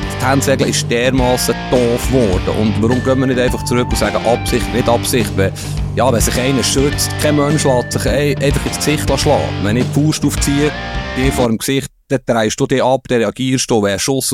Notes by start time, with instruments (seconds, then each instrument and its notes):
Already playing: lead electric guitar D5
0.02 picked electric bass G1, distorted electric guitar G2 D3 G3, kick, open hi-hat
0.47 picked electric bass G1, distorted electric guitar G2 D3
0.60 picked electric bass G1, distorted electric guitar G2 D3, snare, open hi-hat
1.03 picked electric bass G1, distorted electric guitar G2 D3
1.18 picked electric bass A#1, distorted electric guitar A#2 F3 A#3, kick, open hi-hat
1.75 picked electric bass C2, distorted electric guitar C3 G3 C4, snare, open hi-hat
2.02 picked electric bass D2, distorted electric guitar D3 A3 D4, kick
2.19 snare
2.32 picked electric bass G1, distorted electric guitar G2 D3 G3, kick, open hi-hat
2.76 picked electric bass G1, distorted electric guitar G2 D3
2.90 picked electric bass G1, distorted electric guitar G2 D3, lead electric guitar D5, snare, open hi-hat
3.33 picked electric bass G1, distorted electric guitar G2 D3
3.48 picked electric bass G1, distorted electric guitar G2 D3, lead electric guitar A5, kick, open hi-hat
3.75 picked electric bass G1, distorted electric guitar G2 D3
3.91 picked electric bass A#1, distorted electric guitar A#2 F3, lead electric guitar G5, kick, snare
4.03 picked electric bass F2, distorted electric guitar F3 C4 F4, snare, open hi-hat
4.31 picked electric bass G1, distorted electric guitar G2 D3
4.36 lead electric guitar G5
4.48 picked electric bass G2, distorted electric guitar G3 D4, kick
4.62 picked electric bass G1, distorted electric guitar G2 D3 G3, kick, open hi-hat
5.04 picked electric bass G1, distorted electric guitar G2 D3
5.18 picked electric bass G1, distorted electric guitar G2, snare, open hi-hat
5.23 distorted electric guitar D3
5.61 picked electric bass G1, distorted electric guitar G2 D3
5.77 picked electric bass G1, distorted electric guitar G2 D3, kick, open hi-hat
6.05 picked electric bass G1, distorted electric guitar G2 D3
6.20 picked electric bass A#1, distorted electric guitar A#2 F3, kick
6.34 picked electric bass F2, distorted electric guitar F3 C4 F4, snare, open hi-hat
6.64 picked electric bass G1, distorted electric guitar G2 D3
6.78 picked electric bass G2, distorted electric guitar G3 D4, kick
6.92 picked electric bass G1, distorted electric guitar G2 D3 G3, lead electric guitar D5, kick, open hi-hat
7.23 lead electric guitar E5
7.36 picked electric bass G1, distorted electric guitar G2 D3, lead electric guitar E5
7.49 picked electric bass G1, distorted electric guitar G2 D3, lead electric guitar D5, snare, open hi-hat
7.93 picked electric bass G1, distorted electric guitar G2 D3
8.07 picked electric bass G1, distorted electric guitar G2 D3, kick, open hi-hat
8.35 picked electric bass G1, distorted electric guitar G2 D3
8.51 picked electric bass A#1, distorted electric guitar A#2 F3, kick
8.64 picked electric bass F2, distorted electric guitar F3 C4 F4, snare, open hi-hat
8.91 picked electric bass G1, distorted electric guitar G2 D3
9.07 picked electric bass G2, distorted electric guitar G3 D4, kick
9.22 picked electric bass G1, distorted electric guitar G2 D3 G3, kick, open hi-hat
9.63 picked electric bass G1, distorted electric guitar G2 D3
9.79 picked electric bass G1, distorted electric guitar G2 D3, snare, open hi-hat
10.22 picked electric bass G1, distorted electric guitar G2 D3
10.37 picked electric bass A#1, distorted electric guitar A#2 F3 A#3, kick, open hi-hat
10.67 lead electric guitar G4 D5
10.94 picked electric bass C2, distorted electric guitar C3 G3 C4, kick
11.23 picked electric bass D2, distorted electric guitar D3 A3 D4, lead electric guitar D5 F5, kick
11.39 snare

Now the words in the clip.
die Handsregel ist dermaßen doof geworden. Und warum gehen wir nicht einfach zurück und sagen Absicht, nicht Absicht? Weil, ja, wenn sich einer schützt, kein Mensch lässt sich einfach ins Gesicht schlagen. Wenn ich die Faust aufziehe, dir vor dem Gesicht, dann drehst du dich ab, dann reagierst du, wenn ein Schuss